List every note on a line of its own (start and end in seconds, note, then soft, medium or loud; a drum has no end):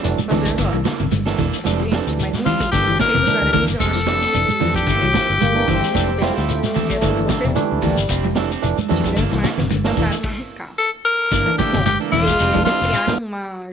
0.03 0.17 F1 medium
0.03 0.18 E3 medium
0.03 0.18 A3 medium
0.03 0.19 D4 loud
0.03 closed hi-hat medium
0.03 shekere medium
0.18 muted fingered electric bass stroke soft
0.18 high conga medium
0.18 shekere medium
0.30 0.54 D2 medium
0.30 0.57 E3 medium
0.30 0.46 E3 medium
0.30 0.48 G3 medium
0.30 0.58 A3 medium
0.30 0.48 C4 medium
0.30 0.58 D4 loud
0.30 0.48 D4 medium
0.30 0.48 A4 medium
0.30 open hi-hat medium
0.30 high conga medium
0.30 low conga medium
0.30 shekere soft
0.45 kick medium
0.45 closed hi-hat soft
0.45 shekere medium
0.58 0.71 G1 loud
0.58 0.66 D3 medium
0.58 0.75 E3 medium
0.58 0.75 A#3 medium
0.58 0.75 D4 medium
0.58 0.75 A4 medium
0.58 kick medium
0.58 closed hi-hat medium
0.58 shekere medium
0.72 0.83 C2 medium
0.72 0.80 E3 medium
0.72 closed hi-hat soft
0.84 0.93 D3 medium
0.84 1.02 E3 medium
0.84 1.02 A#3 medium
0.84 1.02 D4 medium
0.84 1.02 A4 medium
0.84 snare medium
0.84 closed hi-hat medium
0.84 high conga medium
0.84 shekere medium
1.00 1.10 G1 medium
1.00 1.06 C3 medium
1.00 low conga medium
1.00 shekere soft
1.11 1.34 G1 medium
1.11 1.26 D3 medium
1.11 closed hi-hat medium
1.11 high conga medium
1.11 shekere medium
1.26 1.45 E3 medium
1.26 1.46 A3 medium
1.26 1.37 A#3 soft
1.26 1.46 D4 medium
1.26 1.38 D4 medium
1.26 1.38 A4 medium
1.26 snare medium
1.26 closed hi-hat soft
1.38 1.51 E1 loud
1.38 1.55 E3 medium
1.38 1.53 E3 medium
1.38 1.55 A#3 medium
1.38 1.56 D4 medium
1.38 1.56 A4 medium
1.38 kick medium
1.38 open hi-hat medium
1.38 low conga medium
1.38 shekere soft
1.53 shekere medium
1.65 2.01 F1 loud
1.65 1.80 E3 medium
1.65 1.82 G3 medium
1.65 1.80 A3 medium
1.65 1.82 C4 medium
1.65 1.80 D4 medium
1.65 1.83 A4 medium
1.65 muted clean electric guitar stroke medium
1.65 closed hi-hat medium
1.65 high conga medium
1.65 shekere medium
1.80 1.94 F3 medium
1.92 2.33 E3 medium
1.92 2.09 G3 medium
1.92 2.33 A3 medium
1.92 2.09 C4 medium
1.92 2.33 D4 medium
1.92 2.09 D4 medium
1.92 2.10 A4 medium
1.92 snare medium
1.92 closed hi-hat soft
1.92 high conga medium
2.07 2.29 D2 medium
2.07 closed hi-hat soft
2.07 shekere soft
2.19 closed hi-hat medium
2.19 shekere medium
2.33 snare soft
2.33 closed hi-hat soft
2.33 high conga medium
2.33 shekere medium
2.45 2.61 E3 medium
2.45 2.63 G3 medium
2.45 2.63 C4 medium
2.45 2.63 D4 medium
2.45 2.71 F4 medium
2.45 2.63 A4 medium
2.45 closed hi-hat soft
2.45 high conga medium
2.45 low conga medium
2.45 shekere soft
2.60 kick medium
2.60 shekere medium
2.72 2.96 G1 medium
2.72 2.81 D3 medium
2.72 2.89 E3 medium
2.72 2.99 E3 medium
2.72 2.99 A3 medium
2.72 2.90 A#3 medium
2.72 2.90 D4 medium
2.72 3.00 D4 medium
2.72 2.97 G4 loud
2.72 2.90 A4 medium
2.72 kick medium
2.72 closed hi-hat medium
2.72 shekere medium
2.88 2.94 E3 medium
2.99 3.08 D3 medium
2.99 3.16 E3 medium
2.99 3.16 A#3 soft
2.99 3.17 D4 medium
2.99 3.17 A4 medium
2.99 3.50 A#4 loud
2.99 kick medium
2.99 snare medium
2.99 closed hi-hat medium
2.99 high conga medium
2.99 shekere medium
3.14 3.25 E1 loud
3.14 3.21 C3 medium
3.14 snare soft
3.14 low conga medium
3.14 shekere soft
3.25 3.41 D3 medium
3.25 3.67 E3 medium
3.25 3.68 A3 medium
3.25 3.68 D4 loud
3.25 closed hi-hat medium
3.25 high conga medium
3.25 shekere medium
3.42 3.52 D2 medium
3.52 3.65 D2 medium
3.52 3.70 E3 medium
3.52 3.68 E3 medium
3.52 3.70 A#3 medium
3.52 3.70 D4 medium
3.52 3.70 A4 medium
3.52 3.65 A#4 medium
3.52 kick medium
3.52 open hi-hat medium
3.52 low conga medium
3.52 shekere soft
3.68 3.79 G1 medium
3.68 shekere medium
3.79 4.25 F1 medium
3.79 3.97 G3 medium
3.79 3.97 C4 medium
3.79 3.97 D4 medium
3.79 3.97 A4 medium
3.79 4.72 A4 loud
3.79 kick medium
3.79 closed hi-hat medium
3.79 high conga medium
3.79 shekere medium
3.94 4.09 F3 medium
3.94 closed hi-hat soft
4.06 4.21 E3 medium
4.06 4.21 G3 soft
4.06 4.21 A3 medium
4.06 4.21 C4 medium
4.06 4.20 D4 medium
4.06 4.21 D4 medium
4.06 4.20 A4 medium
4.06 snare medium
4.06 closed hi-hat medium
4.06 high conga loud
4.21 4.37 C4 soft
4.21 4.37 D4 soft
4.21 4.37 A4 medium
4.21 snare soft
4.21 closed hi-hat soft
4.21 shekere soft
4.33 4.47 F1 loud
4.33 4.48 E3 medium
4.33 4.48 A3 medium
4.33 4.48 D4 medium
4.33 closed hi-hat medium
4.33 shekere medium
4.48 muted fingered electric bass stroke soft
4.48 high conga medium
4.48 shekere medium
4.60 4.84 F2 medium
4.60 4.75 E3 medium
4.60 4.88 E3 medium
4.60 4.77 G3 medium
4.60 4.88 A3 medium
4.60 4.78 C4 medium
4.60 4.78 D4 medium
4.60 4.88 D4 medium
4.60 4.78 A4 medium
4.60 open hi-hat medium
4.60 low conga medium
4.60 shekere soft
4.74 6.32 G4 loud
4.74 kick medium
4.74 closed hi-hat soft
4.74 shekere medium
4.86 5.00 G1 loud
4.86 4.95 D3 medium
4.86 5.05 E3 medium
4.86 5.05 A#3 medium
4.86 5.05 D4 medium
4.86 5.05 A4 medium
4.86 kick medium
4.86 closed hi-hat medium
4.86 shekere medium
5.02 5.13 C2 medium
5.02 5.08 E3 medium
5.02 closed hi-hat soft
5.14 5.22 D3 medium
5.14 5.31 E3 medium
5.14 5.31 A#3 medium
5.14 5.32 A4 medium
5.14 muted clean electric guitar stroke medium
5.14 kick medium
5.14 snare medium
5.14 closed hi-hat medium
5.14 high conga medium
5.14 shekere medium
5.30 5.40 G1 medium
5.30 shekere soft
5.41 5.64 G1 medium
5.41 5.56 D3 medium
5.41 5.67 A#3 loud
5.41 closed hi-hat medium
5.41 high conga medium
5.41 shekere medium
5.55 5.74 E3 medium
5.55 5.75 A3 medium
5.55 5.75 D4 medium
5.55 closed hi-hat soft
5.67 5.80 G1 loud
5.67 5.85 E3 medium
5.67 5.83 E3 medium
5.67 5.85 A#3 medium
5.67 6.21 C4 loud
5.67 5.85 D4 medium
5.67 5.86 A4 medium
5.67 kick medium
5.67 open hi-hat medium
5.67 low conga medium
5.67 shekere soft
5.84 shekere medium
5.94 6.30 F1 loud
5.94 6.09 E3 medium
5.94 6.12 G3 medium
5.94 6.09 A3 medium
5.94 6.12 C4 medium
5.94 6.12 D4 medium
5.94 6.09 D4 loud
5.94 6.12 A4 medium
5.94 kick medium
5.94 closed hi-hat medium
5.94 high conga medium
5.94 shekere medium
6.21 6.36 G3 medium
6.21 6.62 A3 medium
6.21 6.36 C4 medium
6.21 6.34 C4 loud
6.21 6.35 D4 medium
6.21 6.62 E4 medium
6.21 6.63 F4 loud
6.21 6.34 A4 medium
6.21 snare medium
6.21 closed hi-hat medium
6.21 high conga loud
6.36 6.60 D2 medium
6.36 6.52 D4 soft
6.36 6.51 A4 medium
6.36 snare soft
6.36 closed hi-hat soft
6.36 shekere soft
6.48 7.40 A3 medium
6.48 closed hi-hat medium
6.48 shekere medium
6.63 snare soft
6.63 closed hi-hat soft
6.63 high conga medium
6.63 shekere medium
6.74 6.90 E3 medium
6.74 6.92 G3 medium
6.74 6.92 C4 medium
6.74 6.92 D4 medium
6.74 6.92 A4 medium
6.74 open hi-hat medium
6.74 high conga medium
6.74 low conga medium
6.74 shekere soft
6.90 kick medium
6.90 shekere medium
7.01 7.25 G1 loud
7.01 7.10 D3 medium
7.01 7.19 E3 medium
7.01 7.28 E3 medium
7.01 7.28 A3 medium
7.01 7.19 A#3 medium
7.01 7.19 D4 medium
7.01 7.29 D4 loud
7.01 7.19 A4 medium
7.01 kick loud
7.01 closed hi-hat medium
7.01 shekere medium
7.17 7.24 E3 medium
7.28 7.37 D3 medium
7.28 7.46 E3 medium
7.28 7.46 A#3 medium
7.28 7.46 D4 medium
7.28 7.46 A4 medium
7.28 kick medium
7.28 snare medium
7.28 closed hi-hat medium
7.28 high conga loud
7.28 shekere medium
7.44 7.55 E1 loud
7.44 7.51 C3 medium
7.44 8.51 G3 medium
7.44 shekere soft
7.55 7.71 D3 medium
7.55 7.96 E3 loud
7.55 7.96 A3 medium
7.55 7.96 D4 loud
7.55 closed hi-hat medium
7.55 high conga medium
7.55 shekere medium
7.72 7.82 D2 medium
7.82 7.95 D2 medium
7.82 7.99 E3 medium
7.82 7.98 E3 medium
7.82 7.99 A#3 medium
7.82 7.99 D4 medium
7.82 8.00 A4 medium
7.82 kick medium
7.82 open hi-hat medium
7.82 low conga medium
7.82 shekere soft
7.97 8.08 G1 medium
7.97 shekere medium
8.08 8.55 F1 loud
8.08 8.26 G3 medium
8.08 8.26 C4 medium
8.08 8.26 D4 medium
8.08 muted clean electric guitar stroke medium
8.08 kick medium
8.08 closed hi-hat medium
8.08 shekere medium
8.23 8.39 F3 medium
8.23 closed hi-hat soft
8.23 high conga medium
8.35 8.50 E3 medium
8.35 8.50 G3 medium
8.35 8.50 A3 medium
8.35 8.50 C4 medium
8.35 8.50 D4 medium
8.35 8.49 A4 medium
8.35 snare medium
8.35 closed hi-hat medium
8.35 high conga medium
8.50 8.66 C4 soft
8.50 8.66 D4 medium
8.50 8.66 A4 medium
8.50 closed hi-hat soft
8.50 shekere soft
8.62 8.76 F1 medium
8.62 8.77 E3 medium
8.62 8.77 A3 medium
8.62 8.77 D4 loud
8.62 closed hi-hat medium
8.62 shekere medium
8.78 muted fingered electric bass stroke soft
8.78 high conga medium
8.78 shekere medium
8.89 9.13 F2 medium
8.89 9.17 E3 medium
8.89 9.05 E3 medium
8.89 9.07 G3 medium
8.89 9.17 A3 medium
8.89 9.07 C4 medium
8.89 9.17 D4 loud
8.89 9.07 D4 medium
8.89 9.07 A4 medium
8.89 open hi-hat medium
8.89 low conga medium
8.89 shekere soft
9.04 kick medium
9.04 snare soft
9.04 closed hi-hat soft
9.04 shekere medium
9.16 9.29 G1 loud
9.16 9.25 D3 medium
9.16 9.34 E3 medium
9.16 9.34 A#3 medium
9.16 9.34 D4 medium
9.16 9.34 A4 medium
9.16 kick medium
9.16 closed hi-hat medium
9.16 shekere medium
9.31 9.43 C2 medium
9.31 9.38 E3 medium
9.31 snare soft
9.31 closed hi-hat soft
9.43 9.52 D3 medium
9.43 9.60 E3 medium
9.43 9.61 A#3 medium
9.43 9.61 D4 medium
9.43 9.61 A4 medium
9.43 snare medium
9.43 closed hi-hat medium
9.43 high conga medium
9.43 shekere medium
9.58 9.70 G1 medium
9.58 9.65 C3 medium
9.58 snare soft
9.58 low conga medium
9.58 shekere soft
9.70 9.94 G1 medium
9.70 9.85 D3 medium
9.70 closed hi-hat medium
9.70 high conga medium
9.70 shekere medium
9.84 10.04 E3 medium
9.84 10.04 A3 medium
9.84 9.96 A#3 medium
9.84 10.04 D4 medium
9.84 9.97 D4 medium
9.84 9.97 A4 medium
9.84 snare medium
9.84 closed hi-hat soft
9.97 10.09 E1 medium
9.97 10.12 E3 medium
9.97 10.14 E3 medium
9.97 10.15 A#3 medium
9.97 10.15 D4 medium
9.97 10.15 A4 medium
9.97 kick medium
9.97 open hi-hat medium
9.97 low conga medium
9.97 shekere soft
10.12 shekere medium
10.23 kick medium
10.23 crash medium
10.78 10.90 A4 medium
11.05 11.55 A#4 loud
11.31 11.44 G1 medium
11.31 11.40 D3 medium
11.31 11.49 E3 medium
11.31 11.49 A#3 medium
11.31 11.49 D4 medium
11.31 muted clean electric guitar stroke medium
11.31 kick medium
11.31 closed hi-hat medium
11.31 shekere medium
11.46 11.72 E3 medium
11.46 11.53 E3 medium
11.46 11.72 A3 medium
11.46 11.72 D4 medium
11.58 11.67 D3 medium
11.58 11.76 E3 medium
11.58 11.76 A#3 medium
11.58 11.76 D4 medium
11.58 11.83 G4 medium
11.58 11.77 A4 medium
11.58 muted fingered electric bass stroke soft
11.58 kick medium
11.58 closed hi-hat medium
11.58 high conga medium
11.58 shekere medium
11.73 11.96 G1 medium
11.73 11.80 C3 medium
11.73 snare medium
11.73 closed hi-hat soft
11.73 low conga medium
11.73 shekere soft
11.85 12.00 D3 medium
11.85 11.98 G4 medium
11.85 snare soft
11.85 closed hi-hat medium
11.85 high conga medium
11.85 shekere medium
12.00 12.26 E3 medium
12.00 12.26 A3 medium
12.00 12.13 A#3 soft
12.00 12.26 D4 medium
12.00 12.13 D4 soft
12.00 12.13 A4 medium
12.00 closed hi-hat soft
12.12 12.35 E1 medium
12.12 12.30 E3 medium
12.12 12.28 E3 medium
12.12 12.30 A#3 medium
12.12 12.30 D4 medium
12.12 12.62 F4 loud
12.12 12.30 A4 medium
12.12 open hi-hat medium
12.12 low conga medium
12.12 shekere soft
12.27 kick medium
12.27 snare soft
12.27 shekere medium
12.39 12.62 F1 medium
12.39 12.56 G3 medium
12.39 12.57 C4 medium
12.39 12.57 A4 medium
12.39 muted clean electric guitar stroke medium
12.39 closed hi-hat medium
12.39 shekere medium
12.54 12.80 E3 medium
12.54 12.69 F3 medium
12.54 12.80 A3 medium
12.54 12.80 D4 medium
12.54 kick medium
12.54 closed hi-hat soft
12.54 high conga medium
12.65 12.81 G3 medium
12.65 12.81 C4 medium
12.65 12.80 D4 medium
12.65 13.15 F4 loud
12.65 12.80 A4 medium
12.65 snare medium
12.65 closed hi-hat medium
12.65 high conga loud
12.81 12.91 F1 medium
12.81 12.97 C4 soft
12.81 12.96 D4 soft
12.81 12.96 A4 medium
12.81 snare soft
12.81 shekere soft
12.93 closed hi-hat medium
12.93 shekere medium
13.07 13.19 E3 medium
13.07 13.19 A3 medium
13.07 13.19 D4 medium
13.07 muted fingered electric bass stroke soft
13.07 snare medium
13.07 closed hi-hat soft
13.07 high conga medium
13.07 shekere medium